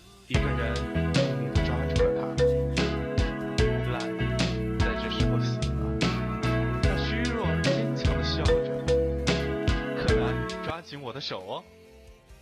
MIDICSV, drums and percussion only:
0, 0, Header, 1, 2, 480
1, 0, Start_track
1, 0, Key_signature, 4, "minor"
1, 0, Tempo, 811359
1, 203, Time_signature, 4, 2, 24, 8
1, 6334, End_track
2, 0, Start_track
2, 0, Title_t, "Drums"
2, 203, Note_on_c, 9, 42, 84
2, 204, Note_on_c, 9, 36, 91
2, 262, Note_off_c, 9, 42, 0
2, 263, Note_off_c, 9, 36, 0
2, 449, Note_on_c, 9, 42, 62
2, 508, Note_off_c, 9, 42, 0
2, 677, Note_on_c, 9, 42, 86
2, 685, Note_on_c, 9, 38, 96
2, 737, Note_off_c, 9, 42, 0
2, 744, Note_off_c, 9, 38, 0
2, 919, Note_on_c, 9, 36, 77
2, 921, Note_on_c, 9, 42, 64
2, 978, Note_off_c, 9, 36, 0
2, 980, Note_off_c, 9, 42, 0
2, 1158, Note_on_c, 9, 36, 75
2, 1159, Note_on_c, 9, 42, 83
2, 1217, Note_off_c, 9, 36, 0
2, 1218, Note_off_c, 9, 42, 0
2, 1410, Note_on_c, 9, 42, 62
2, 1469, Note_off_c, 9, 42, 0
2, 1637, Note_on_c, 9, 42, 75
2, 1643, Note_on_c, 9, 38, 108
2, 1696, Note_off_c, 9, 42, 0
2, 1703, Note_off_c, 9, 38, 0
2, 1881, Note_on_c, 9, 36, 87
2, 1884, Note_on_c, 9, 38, 35
2, 1887, Note_on_c, 9, 42, 62
2, 1940, Note_off_c, 9, 36, 0
2, 1943, Note_off_c, 9, 38, 0
2, 1946, Note_off_c, 9, 42, 0
2, 2120, Note_on_c, 9, 42, 99
2, 2122, Note_on_c, 9, 36, 83
2, 2179, Note_off_c, 9, 42, 0
2, 2181, Note_off_c, 9, 36, 0
2, 2368, Note_on_c, 9, 42, 62
2, 2427, Note_off_c, 9, 42, 0
2, 2597, Note_on_c, 9, 42, 88
2, 2605, Note_on_c, 9, 38, 96
2, 2656, Note_off_c, 9, 42, 0
2, 2664, Note_off_c, 9, 38, 0
2, 2839, Note_on_c, 9, 36, 84
2, 2841, Note_on_c, 9, 42, 70
2, 2898, Note_off_c, 9, 36, 0
2, 2900, Note_off_c, 9, 42, 0
2, 3077, Note_on_c, 9, 36, 76
2, 3078, Note_on_c, 9, 42, 82
2, 3136, Note_off_c, 9, 36, 0
2, 3137, Note_off_c, 9, 42, 0
2, 3327, Note_on_c, 9, 42, 61
2, 3386, Note_off_c, 9, 42, 0
2, 3556, Note_on_c, 9, 42, 83
2, 3562, Note_on_c, 9, 38, 107
2, 3615, Note_off_c, 9, 42, 0
2, 3621, Note_off_c, 9, 38, 0
2, 3803, Note_on_c, 9, 38, 34
2, 3806, Note_on_c, 9, 42, 69
2, 3862, Note_off_c, 9, 38, 0
2, 3865, Note_off_c, 9, 42, 0
2, 4043, Note_on_c, 9, 42, 91
2, 4044, Note_on_c, 9, 36, 97
2, 4102, Note_off_c, 9, 42, 0
2, 4103, Note_off_c, 9, 36, 0
2, 4289, Note_on_c, 9, 42, 69
2, 4348, Note_off_c, 9, 42, 0
2, 4520, Note_on_c, 9, 42, 86
2, 4528, Note_on_c, 9, 38, 91
2, 4579, Note_off_c, 9, 42, 0
2, 4587, Note_off_c, 9, 38, 0
2, 4761, Note_on_c, 9, 36, 85
2, 4765, Note_on_c, 9, 42, 71
2, 4820, Note_off_c, 9, 36, 0
2, 4824, Note_off_c, 9, 42, 0
2, 5000, Note_on_c, 9, 36, 81
2, 5003, Note_on_c, 9, 42, 95
2, 5059, Note_off_c, 9, 36, 0
2, 5062, Note_off_c, 9, 42, 0
2, 5254, Note_on_c, 9, 42, 65
2, 5313, Note_off_c, 9, 42, 0
2, 5484, Note_on_c, 9, 42, 80
2, 5491, Note_on_c, 9, 38, 114
2, 5544, Note_off_c, 9, 42, 0
2, 5550, Note_off_c, 9, 38, 0
2, 5724, Note_on_c, 9, 36, 83
2, 5729, Note_on_c, 9, 38, 34
2, 5732, Note_on_c, 9, 42, 70
2, 5784, Note_off_c, 9, 36, 0
2, 5788, Note_off_c, 9, 38, 0
2, 5791, Note_off_c, 9, 42, 0
2, 5966, Note_on_c, 9, 36, 88
2, 5966, Note_on_c, 9, 42, 95
2, 6025, Note_off_c, 9, 36, 0
2, 6025, Note_off_c, 9, 42, 0
2, 6209, Note_on_c, 9, 42, 62
2, 6269, Note_off_c, 9, 42, 0
2, 6334, End_track
0, 0, End_of_file